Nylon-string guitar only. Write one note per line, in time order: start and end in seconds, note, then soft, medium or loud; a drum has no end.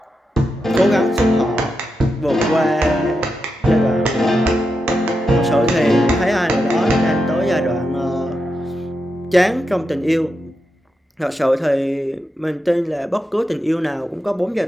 0.36 muted nylon-string guitar stroke medium
0.64 0.67 C3 medium
0.64 0.68 F3 medium
0.64 0.68 A3 medium
0.64 0.68 C4 medium
0.64 0.68 F4 medium
0.68 0.72 C3 medium
0.68 0.72 F3 medium
0.68 0.73 A3 medium
0.68 0.73 C4 medium
0.68 0.73 F4 medium
0.73 0.77 C3 medium
0.73 0.77 F3 medium
0.73 0.77 A3 medium
0.73 0.77 C4 medium
0.73 0.77 F4 medium
0.78 0.97 F2 medium
0.78 0.97 C3 medium
0.78 0.97 F3 medium
0.78 0.98 A3 medium
0.78 0.97 C4 medium
0.78 0.97 F4 medium
0.98 1.18 F3 soft
0.98 1.18 A3 soft
0.98 1.18 C4 medium
0.98 1.18 F4 medium
1.19 1.38 F2 medium
1.19 1.38 C3 medium
1.19 1.38 F3 medium
1.19 1.39 A3 medium
1.19 1.39 C4 medium
1.19 1.38 F4 medium
1.39 1.60 F3 soft
1.39 1.60 A3 soft
1.39 1.59 C4 soft
1.39 1.59 F4 soft
1.61 muted nylon-string guitar stroke medium
2.01 muted nylon-string guitar stroke medium
2.28 2.32 F3 medium
2.28 2.32 G#3 medium
2.28 2.33 D#4 soft
2.28 2.33 F4 medium
2.33 2.36 F3 medium
2.33 2.37 G#3 medium
2.33 2.37 D#4 medium
2.33 2.37 F4 medium
2.37 2.41 F3 medium
2.37 2.41 G#3 medium
2.37 2.42 D#4 medium
2.37 2.42 F4 medium
2.42 2.61 C#3 medium
2.42 2.62 F3 medium
2.42 2.62 G#3 medium
2.42 2.62 D#4 medium
2.42 2.61 F4 medium
2.63 2.83 G#3 soft
2.63 2.83 D#4 soft
2.63 2.82 F4 medium
2.84 3.03 C#3 medium
2.84 3.03 F3 medium
2.84 3.04 G#3 medium
2.84 3.03 D#4 medium
2.84 3.02 F4 medium
3.03 3.24 G#3 soft
3.03 3.23 D#4 soft
3.03 3.23 F4 medium
3.25 muted nylon-string guitar stroke medium
3.64 4.05 F2 medium
3.64 4.05 C3 medium
3.64 4.05 F3 medium
3.64 4.05 A3 medium
3.64 4.05 C4 medium
3.64 4.06 F4 medium
4.06 muted nylon-string guitar stroke medium
4.13 4.16 C3 medium
4.13 4.17 F3 medium
4.13 4.17 A3 medium
4.13 4.18 C4 medium
4.13 4.18 F4 medium
4.17 4.21 C3 medium
4.17 4.21 F3 medium
4.17 4.22 A3 medium
4.17 4.22 C4 medium
4.17 4.22 F4 medium
4.22 4.26 C3 medium
4.22 4.26 F3 medium
4.22 4.26 A3 medium
4.22 4.27 C4 medium
4.22 4.27 F4 medium
4.26 4.46 F2 medium
4.26 4.46 C3 medium
4.26 4.46 F3 medium
4.26 4.46 A3 medium
4.26 4.46 C4 medium
4.26 4.45 F4 medium
4.46 4.86 F3 soft
4.46 4.87 A3 soft
4.46 4.87 C4 soft
4.46 4.86 F4 medium
4.88 5.07 F3 medium
4.88 5.07 A3 medium
4.88 5.07 C4 medium
4.88 5.06 F4 medium
5.07 5.26 F3 soft
5.07 5.28 A3 medium
5.07 5.27 C4 medium
5.07 5.27 F4 medium
5.27 5.67 A#2 medium
5.27 5.67 F3 medium
5.27 5.68 A#3 medium
5.27 5.68 C#4 medium
5.27 5.68 F4 medium
5.68 muted nylon-string guitar stroke medium
5.76 5.79 F3 medium
5.76 5.79 A#3 soft
5.76 5.80 C#4 medium
5.76 5.80 F4 medium
5.80 5.83 F3 medium
5.80 5.84 A#3 medium
5.80 5.84 C#4 medium
5.80 5.84 F4 medium
5.84 5.88 F3 medium
5.84 5.89 A#3 medium
5.84 5.89 C#4 medium
5.84 5.89 F4 medium
5.89 6.09 A#2 medium
5.89 6.09 F3 medium
5.89 6.09 A#3 medium
5.89 6.09 C#4 medium
5.89 6.07 F4 medium
6.08 6.49 F3 soft
6.08 6.50 A3 soft
6.08 6.49 C4 soft
6.08 6.49 F4 medium
6.50 6.69 F3 medium
6.50 6.70 A3 medium
6.50 6.69 C4 medium
6.50 6.68 F4 medium
6.70 6.76 F3 soft
6.70 6.76 A3 soft
6.70 6.76 C4 medium
6.70 6.77 F4 medium
6.76 6.80 C3 soft
6.76 6.80 F3 medium
6.76 6.80 A3 medium
6.76 6.80 C4 soft
6.76 6.81 F4 medium
6.81 6.84 C3 medium
6.81 6.84 F3 medium
6.81 6.85 A3 medium
6.81 6.85 C4 medium
6.81 6.85 F4 medium
6.85 6.89 C3 medium
6.85 6.89 F3 medium
6.85 6.89 A3 medium
6.85 6.90 C4 medium
6.85 6.90 F4 medium
6.90 10.47 F2 medium
6.90 10.47 C3 medium
6.90 10.47 F3 medium
6.90 10.47 A3 medium
6.90 10.47 C4 medium
6.90 10.48 F4 medium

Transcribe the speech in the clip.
cố gắng giúp họ vượt qua giai đoạn uh, thật sự thì mình thấy hai người đó đang tới giai đoạn uh, chán trong tình yêu. Thật sự thì mình tin là bất cứ tình yêu nào cũng có bốn giai